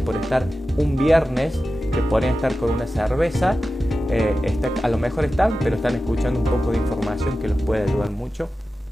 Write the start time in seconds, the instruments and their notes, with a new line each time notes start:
Already playing: tine electric piano A#3 D4 F4 G4
0.12 horn section D4 D#4 G4 D5, closed hi-hat
0.23 snare, clap, closed hi-hat
0.40 analog synth bass F2, closed hi-hat
0.52 closed hi-hat
0.69 analog synth bass D#2, kick, closed hi-hat
0.80 analog synth bass D#2, kick, closed hi-hat
0.97 horn section D4 D#4 G4 D5, closed hi-hat
1.08 analog synth bass D#3, kick, closed hi-hat
1.25 closed hi-hat
1.36 tine electric piano C5, snare, clap, closed hi-hat
1.54 analog synth bass D#2, tine electric piano A#4, closed hi-hat
1.64 analog synth bass G1, tine electric piano G4, closed hi-hat
1.82 analog synth bass G#1, tine electric piano D#4, closed hi-hat
1.92 analog synth bass A#1, horn section A#3 D4 G#4 A#4, tine electric piano C4 C#4 F4 G#4, kick, closed hi-hat
1.99 tine electric piano D4
2.11 closed hi-hat
2.21 analog synth bass A#1, horn section A#3 D4 G#4 A#4, kick, snare, closed hi-hat
2.39 closed hi-hat
2.50 snare, clap, closed hi-hat
2.67 analog synth bass C2, horn section A#3 D4 G#4 A#4, closed hi-hat
2.78 closed hi-hat
2.95 analog synth bass A#1, kick, closed hi-hat
3.06 analog synth bass A#1, closed hi-hat
3.24 closed hi-hat
3.34 analog synth bass A#2, tine electric piano C4 D4 F4 A#4, kick, closed hi-hat
3.52 kick, closed hi-hat
3.63 snare, clap, closed hi-hat
3.80 analog synth bass A#1, kick, closed hi-hat
3.90 analog synth bass G#1, tine electric piano C4 D4 F4 G#4, kick, closed hi-hat
4.08 analog synth bass A#1, closed hi-hat
4.19 analog synth bass C2, tine electric piano A#3 D4 D#4 G4, horn section C4 D#4 A#4 C5, kick, closed hi-hat
4.37 closed hi-hat
4.47 analog synth bass C2, kick, snare, closed hi-hat
4.65 horn section C4 D#4 A#4 C5, closed hi-hat
4.76 snare, clap, closed hi-hat
4.93 analog synth bass D#2, closed hi-hat
5.04 closed hi-hat
5.21 analog synth bass C2, kick, closed hi-hat
5.32 analog synth bass C2, kick, closed hi-hat
5.49 horn section C4 D#4 A#4 C5, closed hi-hat
5.60 analog synth bass C3, tine electric piano A#3 D4 D#4 G4, kick, closed hi-hat
5.78 closed hi-hat
5.89 snare, clap, closed hi-hat
6.07 analog synth bass C2, closed hi-hat
6.17 analog synth bass G#1, tine electric piano A#3 D4 D#4 G4, closed hi-hat
6.35 analog synth bass A#1, closed hi-hat
6.45 analog synth bass C2, tine electric piano A#3 D4 D#4 G4, horn section C4 D#4 A#4 C5, kick, closed hi-hat
6.63 closed hi-hat
6.74 analog synth bass C2, horn section C4 D#4 A#4 C5, kick, snare, closed hi-hat
6.91 closed hi-hat
7.02 snare, clap, closed hi-hat
7.20 analog synth bass D#2, horn section C4 D#4 A#4 C5, closed hi-hat
7.31 closed hi-hat
7.48 analog synth bass C2, kick, closed hi-hat
7.59 analog synth bass C2, closed hi-hat
7.77 closed hi-hat
7.87 analog synth bass C3, tine electric piano A#3 D4 D#4 G4 A#5, kick, closed hi-hat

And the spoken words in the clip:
por estar un viernes que pueden estar con una cerveza, eh, a lo mejor están, pero están escuchando un poco de información que los puede ayudar mucho.